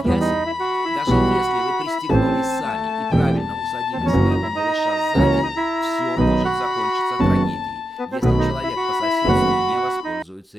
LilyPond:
<<
  \new Staff \with { instrumentName = "Violin" } { \time 4/4 \key e \minor \tempo 4 = 117 b''1 | a''2 g''8 a''4. | ais''1 | b''2 a''4. r8 |
b''1 | }
  \new Staff \with { instrumentName = "Bandoneon" } { \time 4/4 \key e \minor b16 dis'8 e'16 fis'8 e'8 fis'4. e'8 | c'4 a4 r4. c'16 cis'16~ | cis'16 dis'16 e'16 dis'4~ dis'16 cis'8 dis'16 e'4~ e'16 | dis'8 fis'2 r4 b16 c'16 |
b16 dis'8 e'16 fis'8 e'8 fis'4. dis'8 | }
  \new Staff \with { instrumentName = "Grand piano" } { \clef bass \time 4/4 \key e \minor <e, e g b g'>8 r4. <b,, b, e g b g'>8 r4. | <a,, a, e a c' g'>8 r4. <e,, e, e a c' g'>8 r4 r32 dis,32 e,32 f,32 | <fis, e fis ais cis' fis'>8 r4. <cis, cis e ais cis' fis'>8 r4. | <b,, b, dis fis b fis'>8 r4. <fis,, fis, dis fis b fis'>8 r4. |
<b,, b, dis a b fis'>8 r4. <fis,, fis, dis a b fis'>8 r4. | }
  \new Staff \with { instrumentName = "Double bass" } { \clef bass \time 4/4 \key e \minor e,8 r4. b,,8 r4. | a,,8 r4. e,,8 r4. | fis,,8 r4. cis,8 r4. | b,,8 r4. fis,,8 r4. |
b,,8 r4. fis,,8 r4. | }
>>